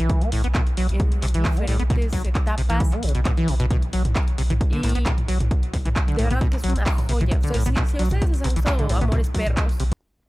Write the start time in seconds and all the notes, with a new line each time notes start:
0.00 E3
0.10 kick, closed hi-hat
0.21 B1 B3, closed hi-hat
0.32 B1 A2, open hi-hat
0.44 B1 B3, closed hi-hat
0.55 B2, kick, clap, closed hi-hat
0.67 closed hi-hat
0.77 B1 F#3, open hi-hat
0.89 B1, closed hi-hat
1.00 kick, closed hi-hat
1.12 B1, closed hi-hat
1.22 B1 C3, clap, open hi-hat
1.28 closed hi-hat
1.34 B1 E3, closed hi-hat
1.45 kick, clap, closed hi-hat
1.57 B3, closed hi-hat
1.67 B1 A2, open hi-hat
1.79 B1 B3, closed hi-hat
1.90 B2, kick, closed hi-hat
2.02 B1, closed hi-hat
2.13 B1 F#3, kick, open hi-hat
2.25 B1, closed hi-hat
2.35 kick, clap, closed hi-hat
2.47 closed hi-hat
2.58 B1 C3, open hi-hat
2.70 B1 E3, closed hi-hat
2.80 kick, closed hi-hat
2.92 B1 B3, clap, closed hi-hat
3.03 B1 C3, open hi-hat
3.09 closed hi-hat
3.15 B1 B2, closed hi-hat
3.25 B2, kick, clap, closed hi-hat
3.37 E3, closed hi-hat
3.48 B1 B2, open hi-hat
3.60 B1 B2, closed hi-hat
3.71 B2, kick, closed hi-hat
3.82 B1, closed hi-hat
3.93 B1 F#3, open hi-hat
4.05 B1, closed hi-hat, mid tom
4.16 kick, clap, closed hi-hat
4.28 closed hi-hat
4.38 B1 C3, open hi-hat
4.50 B1 E3, closed hi-hat, mid tom
4.61 kick, closed hi-hat
4.73 B1 D3, closed hi-hat
4.83 B1 A2, clap, open hi-hat
4.89 closed hi-hat
4.95 B1 B3, closed hi-hat
5.06 B2, kick, clap, closed hi-hat
5.18 closed hi-hat, mid tom
5.28 B1 F#3, open hi-hat
5.40 B1, closed hi-hat, mid tom
5.51 kick, closed hi-hat
5.63 B1, closed hi-hat
5.73 B1 C3, kick, open hi-hat
5.85 B1 E3, closed hi-hat, mid tom
5.96 kick, clap, closed hi-hat
6.08 D3, closed hi-hat
6.19 B1 A2, open hi-hat
6.31 B1 B3, closed hi-hat, mid tom
6.41 B2, kick, closed hi-hat
6.53 B1, clap, closed hi-hat
6.64 B1 F#3, open hi-hat
6.70 closed hi-hat
6.76 B1, closed hi-hat
6.86 kick, clap, closed hi-hat
6.98 closed hi-hat, mid tom
7.09 B1 C3, open hi-hat
7.21 B1 E3, closed hi-hat, mid tom
7.31 kick, closed hi-hat
7.43 B1 D3, closed hi-hat
7.54 B1 A2, open hi-hat
7.66 B1 B3, closed hi-hat, mid tom
7.77 B2, kick, clap, closed hi-hat
7.89 closed hi-hat
7.99 B1 F#3, open hi-hat
8.11 B1, closed hi-hat, mid tom
8.22 kick, closed hi-hat
8.34 B1, closed hi-hat
8.44 B1 C3, clap, open hi-hat
8.50 closed hi-hat
8.56 B1 E3, closed hi-hat
8.67 kick, clap, closed hi-hat
8.79 D3, closed hi-hat, mid tom
8.89 B1 A2, open hi-hat
9.01 B1 B3, closed hi-hat, mid tom
9.12 B2, kick, closed hi-hat
9.24 B1, closed hi-hat
9.34 B1 F#3, kick, open hi-hat
9.46 B1, closed hi-hat, mid tom
9.57 kick, clap, closed hi-hat
9.69 closed hi-hat
9.80 B1 C3, open hi-hat